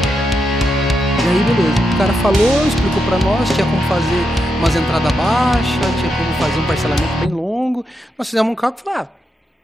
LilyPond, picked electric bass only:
\new Staff \with { instrumentName = "Picked electric bass" } { \clef bass \time 4/4 \key ees \minor \tempo 4 = 104 des,4 des,8 des,8 bes,,8 bes,,8 bes,,8 bes,,8 | ees,,8 ees,,8 ees,,8 aes,,8 ees,,8 ees,,8 ees,,8 ees,,8 | dis,,8 dis,,8 dis,,8 dis,,8 dis,,8 dis,,8 dis,,8 dis,,8 | ees,,8 r2. r8 | }